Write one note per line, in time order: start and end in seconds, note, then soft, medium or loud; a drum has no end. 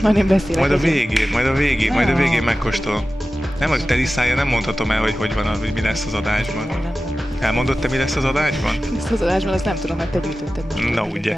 0.00 10.99 D4 medium
0.05 0.11 E3 medium
0.05 snare soft
0.05 closed hi-hat medium
0.05 cabasa soft
0.16 0.23 E2 loud
0.16 kick loud
0.16 closed hi-hat medium
0.16 tambourine medium
0.16 cabasa soft
0.28 0.34 E3 medium
0.28 kick medium
0.28 closed hi-hat soft
0.28 cabasa soft
0.39 snare medium
0.39 open hi-hat loud
0.39 tambourine medium
0.39 cabasa medium
0.45 snare medium
0.45 tambourine medium
0.51 0.64 D2 medium
0.51 snare medium
0.51 closed hi-hat medium
0.51 tambourine medium
0.51 cabasa soft
0.57 snare medium
0.57 tambourine medium
0.62 0.73 G2 medium
0.62 kick loud
0.62 snare loud
0.62 clap loud
0.62 closed hi-hat medium
0.62 tambourine medium
0.62 cabasa soft
0.75 0.81 B2 loud
0.75 closed hi-hat soft
0.75 cabasa soft
0.86 0.93 G3 medium
0.86 open hi-hat loud
0.86 tambourine medium
0.86 cabasa medium
0.98 closed hi-hat medium
0.98 cabasa soft
1.09 1.16 G3 medium
1.09 kick loud
1.09 closed hi-hat medium
1.09 tambourine medium
1.09 cabasa soft
1.22 closed hi-hat soft
1.22 cabasa soft
1.33 1.40 E2 medium
1.33 cross-stick medium
1.33 snare soft
1.33 open hi-hat loud
1.33 tambourine medium
1.33 cabasa medium
1.45 1.58 D2 medium
1.45 closed hi-hat medium
1.45 cabasa soft
1.56 1.60 E2 loud
1.56 kick loud
1.56 snare loud
1.56 clap loud
1.56 closed hi-hat medium
1.56 tambourine medium
1.56 cabasa soft
1.69 1.75 E2 medium
1.69 snare soft
1.69 closed hi-hat soft
1.69 cabasa soft
1.80 kick medium
1.80 open hi-hat loud
1.80 tambourine medium
1.80 cabasa medium
1.92 1.98 E3 medium
1.92 snare medium
1.92 closed hi-hat medium
1.92 cabasa soft
2.03 2.10 E2 loud
2.03 kick loud
2.03 closed hi-hat medium
2.03 tambourine medium
2.03 cabasa soft
2.15 2.22 E3 medium
2.15 kick medium
2.15 closed hi-hat soft
2.15 cabasa soft
2.27 open hi-hat loud
2.27 tambourine medium
2.27 cabasa medium
2.39 2.52 D2 medium
2.39 closed hi-hat medium
2.39 cabasa soft
2.49 2.60 G2 medium
2.49 kick loud
2.49 snare loud
2.49 clap loud
2.49 closed hi-hat soft
2.49 tambourine medium
2.49 cabasa soft
2.62 2.68 B2 loud
2.62 closed hi-hat soft
2.62 cabasa soft
2.73 2.80 G3 medium
2.73 cross-stick medium
2.73 snare medium
2.73 open hi-hat loud
2.73 tambourine medium
2.73 cabasa medium
2.86 snare soft
2.86 closed hi-hat soft
2.86 cabasa soft
2.97 3.04 G3 medium
2.97 kick loud
2.97 closed hi-hat medium
2.97 tambourine medium
2.97 cabasa soft
3.09 closed hi-hat soft
3.09 cabasa soft
3.20 3.27 E2 medium
3.20 cross-stick medium
3.20 open hi-hat loud
3.20 tambourine medium
3.20 cabasa medium
3.33 3.45 D2 medium
3.33 closed hi-hat soft
3.33 cabasa soft
3.43 3.48 E2 loud
3.43 kick loud
3.43 snare loud
3.43 clap loud
3.43 closed hi-hat soft
3.43 tambourine medium
3.43 cabasa soft
3.56 3.62 E2 medium
3.56 snare soft
3.56 closed hi-hat soft
3.56 cabasa soft
3.67 kick medium
3.67 snare soft
3.67 open hi-hat loud
3.67 tambourine medium
3.67 cabasa medium
3.79 3.86 E3 medium
3.79 snare soft
3.79 closed hi-hat soft
3.79 cabasa soft
3.91 3.97 E2 loud
3.91 kick loud
3.91 closed hi-hat soft
3.91 tambourine medium
3.91 cabasa soft
4.03 4.09 E3 medium
4.03 kick medium
4.03 closed hi-hat soft
4.03 cabasa soft
4.14 open hi-hat loud
4.14 tambourine medium
4.14 cabasa medium
4.26 4.39 D2 medium
4.26 snare soft
4.26 closed hi-hat soft
4.26 cabasa soft
4.37 4.48 G2 medium
4.37 kick loud
4.37 snare loud
4.37 clap loud
4.37 closed hi-hat soft
4.37 tambourine medium
4.37 cabasa soft
4.50 4.56 B2 loud
4.50 closed hi-hat soft
4.50 cabasa soft
4.61 4.68 G3 medium
4.61 open hi-hat loud
4.61 tambourine medium
4.61 cabasa medium
4.73 closed hi-hat soft
4.73 cabasa soft
4.84 5.09 G3 medium
4.84 kick loud
4.84 closed hi-hat soft
4.84 tambourine medium
4.84 cabasa soft
4.97 closed hi-hat soft
4.97 cabasa soft
5.08 5.15 E2 medium
5.08 cross-stick medium
5.08 snare loud
5.08 open hi-hat loud
5.08 tambourine medium
5.08 cabasa medium
5.20 5.26 G2 medium
5.20 snare soft
5.20 closed hi-hat medium
5.20 cabasa soft
5.31 5.38 E1 loud
5.31 kick loud
5.31 clap loud
5.31 closed hi-hat soft
5.31 tambourine medium
5.31 cabasa soft
5.44 5.53 E2 loud
5.44 snare loud
5.44 closed hi-hat soft
5.44 tambourine medium
5.44 cabasa soft
5.55 kick medium
5.55 open hi-hat loud
5.55 cabasa medium
5.67 5.71 E2 loud
5.67 closed hi-hat soft
5.67 tambourine medium
5.67 cabasa soft
5.78 5.85 E2 loud
5.78 kick loud
5.78 closed hi-hat soft
5.78 tambourine medium
5.78 cabasa soft
5.90 5.97 E3 medium
5.90 kick medium
5.90 closed hi-hat soft
5.90 cabasa soft
6.01 open hi-hat loud
6.01 tambourine medium
6.01 cabasa medium
6.14 6.27 D2 medium
6.14 closed hi-hat soft
6.14 cabasa soft
6.25 6.35 G2 medium
6.25 kick loud
6.25 snare loud
6.25 clap loud
6.25 closed hi-hat soft
6.25 tambourine medium
6.25 cabasa soft
6.37 6.43 B2 loud
6.37 closed hi-hat soft
6.37 cabasa soft
6.48 6.55 G3 medium
6.48 cross-stick medium
6.48 snare medium
6.48 open hi-hat loud
6.48 tambourine medium
6.48 cabasa medium
6.61 snare soft
6.61 closed hi-hat soft
6.61 cabasa soft
6.72 6.79 G3 medium
6.72 kick loud
6.72 closed hi-hat soft
6.72 tambourine medium
6.72 cabasa soft
6.84 closed hi-hat soft
6.84 cabasa soft
6.95 7.02 E2 medium
6.95 cross-stick medium
6.95 open hi-hat loud
6.95 tambourine medium
6.95 cabasa medium
7.08 7.20 D2 medium
7.08 closed hi-hat soft
7.08 cabasa soft
7.19 7.23 E2 loud
7.19 kick loud
7.19 snare loud
7.19 clap loud
7.19 closed hi-hat soft
7.19 tambourine medium
7.19 cabasa soft
7.31 7.37 E2 medium
7.31 snare soft
7.31 closed hi-hat soft
7.31 cabasa soft
7.42 kick medium
7.42 snare soft
7.42 open hi-hat loud
7.42 tambourine medium
7.42 cabasa medium
7.55 7.61 E3 medium
7.55 snare soft
7.55 closed hi-hat soft
7.55 cabasa soft
7.66 7.72 E2 loud
7.66 kick loud
7.66 closed hi-hat medium
7.66 tambourine medium
7.66 cabasa soft
7.78 7.84 E3 medium
7.78 kick medium
7.78 closed hi-hat soft
7.78 cabasa soft
7.89 snare medium
7.89 open hi-hat loud
7.89 tambourine medium
7.89 cabasa medium
7.95 snare medium
7.95 tambourine medium
8.01 8.14 D2 medium
8.01 snare medium
8.01 closed hi-hat medium
8.01 tambourine medium
8.01 cabasa soft
8.07 snare medium
8.07 tambourine medium
8.12 8.23 G2 medium
8.12 kick loud
8.12 snare loud
8.12 clap loud
8.12 closed hi-hat soft
8.12 tambourine medium
8.12 cabasa soft
8.25 8.31 B2 loud
8.25 closed hi-hat soft
8.25 cabasa soft
8.36 8.43 G3 medium
8.36 open hi-hat loud
8.36 tambourine medium
8.36 cabasa medium
8.48 closed hi-hat medium
8.48 cabasa soft
8.59 8.66 G3 medium
8.59 kick loud
8.59 closed hi-hat medium
8.59 tambourine medium
8.59 cabasa soft
8.72 closed hi-hat soft
8.72 cabasa soft
8.83 8.90 E2 medium
8.83 cross-stick medium
8.83 snare soft
8.83 open hi-hat loud
8.83 tambourine medium
8.83 cabasa medium
8.95 9.08 D2 medium
8.95 closed hi-hat medium
8.95 cabasa soft
9.06 9.10 E2 loud
9.06 kick loud
9.06 snare loud
9.06 clap loud
9.06 closed hi-hat soft
9.06 tambourine medium
9.06 cabasa soft
9.19 9.25 E2 medium
9.19 snare soft
9.19 closed hi-hat soft
9.19 cabasa soft
9.30 kick medium
9.30 open hi-hat loud
9.30 tambourine medium
9.30 cabasa medium
9.42 9.48 E3 medium
9.42 snare medium
9.42 closed hi-hat soft
9.42 cabasa soft
9.53 9.60 E2 loud
9.53 kick loud
9.53 closed hi-hat medium
9.53 tambourine medium
9.53 cabasa soft
9.66 9.72 E3 medium
9.66 kick medium
9.66 closed hi-hat soft
9.66 cabasa soft
9.77 open hi-hat loud
9.77 tambourine medium
9.77 cabasa medium
9.89 10.02 D2 medium
9.89 closed hi-hat medium
9.89 cabasa soft
10.00 10.10 G2 medium
10.00 kick loud
10.00 snare loud
10.00 clap loud
10.00 closed hi-hat medium
10.00 tambourine medium
10.00 cabasa soft
10.12 10.19 B2 loud
10.12 closed hi-hat soft
10.12 cabasa soft
10.23 10.30 G3 medium
10.23 cross-stick medium
10.23 snare medium
10.23 open hi-hat loud
10.23 tambourine medium
10.23 cabasa medium
10.36 snare soft
10.36 closed hi-hat medium
10.36 cabasa soft
10.47 10.54 G3 medium
10.47 kick loud
10.47 closed hi-hat medium
10.47 tambourine medium
10.47 cabasa soft
10.59 closed hi-hat soft
10.59 cabasa soft
10.70 10.77 E2 medium
10.70 cross-stick medium
10.70 open hi-hat loud
10.70 tambourine medium
10.70 cabasa medium
10.83 10.95 D2 medium
10.83 closed hi-hat soft
10.83 closed hi-hat medium
10.83 cabasa soft
10.93 10.98 E2 loud
10.93 kick loud
10.93 snare loud
10.93 clap loud
10.93 closed hi-hat medium
10.93 tambourine medium
10.93 cabasa soft